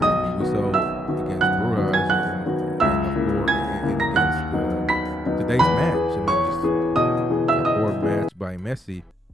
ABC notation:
X:1
M:4/4
L:1/16
Q:1/4=87
K:B
V:1 name="Grand piano"
[dd']4 [ee']4 [ff']3 [gg'] [ff']4 | [ee']4 [gg']3 [aa'] [ff']4 [bb']4 | [Bb]4 [cc']4 [dd']3 [ee'] [dd']4 |]
V:2 name="Grand piano"
B,,,2 [D,B,F]4 [D,B,F]2 F,,2 [D,B,F]4 [D,B,F]2 | C,,2 [C,A,E]4 [C,A,E]2 D,,2 [F,B,D]4 [F,B,D]2 | E,,2 [E,B,G]4 [E,B,G]2 B,,2 [E,B,G]4 [E,B,G]2 |]